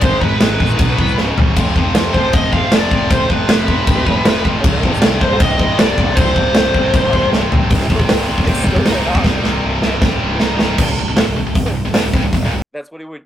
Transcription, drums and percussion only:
0.01 kick loud
0.01 crash medium
0.21 kick medium
0.41 snare loud
0.41 crash medium
0.60 kick medium
0.79 kick loud
0.79 crash medium
0.98 kick medium
1.18 snare medium
1.38 floor tom loud
1.57 kick loud
1.57 crash medium
1.76 kick medium
1.95 snare loud
1.95 crash medium
2.14 kick medium
2.33 kick loud
2.33 crash medium
2.53 kick medium
2.72 snare loud
2.72 crash medium
2.91 kick medium
3.10 kick loud
3.10 crash medium
3.30 kick medium
3.49 snare loud
3.49 crash medium
3.68 kick medium
3.87 kick loud
3.87 crash medium
4.07 kick medium
4.25 snare loud
4.25 crash medium
4.45 kick medium
4.64 kick loud
4.64 crash medium
4.83 kick medium
5.02 snare loud
5.02 crash medium
5.21 kick medium
5.40 kick loud
5.40 crash medium
5.59 kick medium
5.79 snare loud
5.79 crash medium
5.98 kick medium
6.17 kick loud
6.17 crash medium
6.36 kick medium
6.55 snare loud
6.55 crash medium
6.74 kick medium
6.94 kick loud
6.94 crash medium
7.13 kick medium
7.33 snare medium
7.52 floor tom medium
7.70 kick loud
7.70 open hi-hat medium
7.90 kick medium
8.00 kick medium
8.09 snare loud
8.09 open hi-hat medium
8.38 kick medium
8.47 kick loud
8.47 open hi-hat medium
8.67 kick medium
8.76 kick medium
8.86 snare medium
8.86 open hi-hat medium
9.15 kick loud
9.24 kick loud
9.24 snare medium
9.44 snare medium
9.82 snare medium
10.02 kick loud
10.02 snare medium
10.40 snare medium
10.59 snare medium
10.78 kick loud
10.78 crash loud
11.17 snare loud
11.17 open hi-hat medium
11.55 kick loud
11.55 open hi-hat medium
11.94 snare medium
11.94 open hi-hat medium
12.14 kick loud
12.33 kick medium
12.33 open hi-hat medium

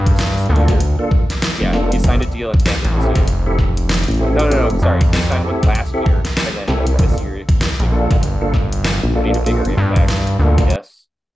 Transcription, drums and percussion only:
0.06 kick loud
0.06 closed hi-hat medium
0.19 snare loud
0.19 closed hi-hat medium
0.37 closed hi-hat soft
0.46 closed hi-hat soft
0.56 closed hi-hat soft
0.68 kick loud
0.68 snare soft
0.68 closed hi-hat medium
0.80 closed hi-hat medium
1.11 kick loud
1.30 snare soft
1.30 closed hi-hat medium
1.42 snare loud
1.42 closed hi-hat medium
1.73 snare medium
1.92 closed hi-hat medium
2.04 kick loud
2.04 closed hi-hat medium
2.23 closed hi-hat soft
2.54 kick loud
2.60 closed hi-hat medium
2.66 snare loud
2.66 closed hi-hat medium
2.85 closed hi-hat soft
3.15 kick loud
3.15 snare soft
3.15 closed hi-hat medium
3.28 closed hi-hat medium
3.59 kick medium
3.59 snare soft
3.77 closed hi-hat medium
3.89 snare loud
3.89 closed hi-hat medium
3.94 closed hi-hat medium
3.99 closed hi-hat soft
4.03 closed hi-hat soft
4.08 closed hi-hat soft
4.11 closed hi-hat soft
4.14 closed hi-hat soft
4.18 closed hi-hat soft
4.39 closed hi-hat medium
4.51 closed hi-hat medium
4.70 closed hi-hat soft
5.01 kick loud
5.01 closed hi-hat medium
5.13 snare loud
5.13 closed hi-hat medium
5.32 closed hi-hat soft
5.63 kick loud
5.63 snare soft
5.63 closed hi-hat medium
5.75 closed hi-hat medium
6.06 kick loud
6.25 snare soft
6.25 closed hi-hat soft
6.37 snare loud
6.37 closed hi-hat medium
6.68 snare soft
6.87 closed hi-hat soft
6.99 kick loud
6.99 closed hi-hat medium
7.18 closed hi-hat soft
7.49 kick loud
7.49 closed hi-hat soft
7.61 snare loud
7.61 closed hi-hat medium
7.80 closed hi-hat soft
8.11 kick loud
8.11 snare soft
8.11 closed hi-hat medium
8.23 closed hi-hat medium
8.54 kick medium
8.54 snare soft
8.72 closed hi-hat medium
8.84 snare loud
8.84 closed hi-hat medium
9.34 closed hi-hat soft
9.46 closed hi-hat medium
9.65 closed hi-hat soft
9.96 kick loud
9.96 closed hi-hat medium
10.08 snare loud
10.08 closed hi-hat medium
10.27 closed hi-hat soft
10.58 kick loud
10.58 snare soft
10.58 closed hi-hat soft
10.70 closed hi-hat medium

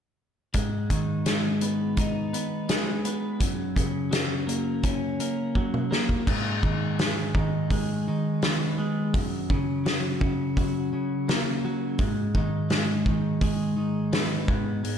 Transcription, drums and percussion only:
0.54 kick medium
0.54 closed hi-hat medium
0.90 kick medium
0.90 closed hi-hat medium
1.26 snare medium
1.26 closed hi-hat medium
1.61 closed hi-hat medium
1.97 kick medium
1.97 closed hi-hat medium
2.34 closed hi-hat medium
2.69 snare medium
2.69 closed hi-hat medium
3.05 closed hi-hat medium
3.40 kick medium
3.40 closed hi-hat medium
3.76 kick medium
3.76 closed hi-hat medium
4.12 snare medium
4.12 closed hi-hat medium
4.49 closed hi-hat medium
4.83 kick medium
4.83 closed hi-hat medium
5.20 closed hi-hat soft
5.55 kick soft
5.74 mid tom soft
5.92 snare medium
6.09 kick medium
6.27 kick loud
6.27 crash medium
6.63 kick medium
6.99 snare medium
6.99 open hi-hat soft
7.35 kick medium
7.70 kick medium
7.70 open hi-hat soft
8.42 snare medium
8.42 open hi-hat soft
9.14 kick medium
9.14 open hi-hat soft
9.50 kick medium
9.86 snare medium
9.86 open hi-hat soft
10.21 kick medium
10.57 kick medium
10.57 open hi-hat soft
11.29 snare medium
11.29 open hi-hat soft
11.98 kick loud
11.98 open hi-hat soft
12.35 kick medium
12.70 snare medium
12.70 open hi-hat soft
13.06 kick medium
13.41 kick medium
13.41 open hi-hat soft
14.13 snare loud
14.13 open hi-hat soft
14.48 kick medium
14.85 open hi-hat soft

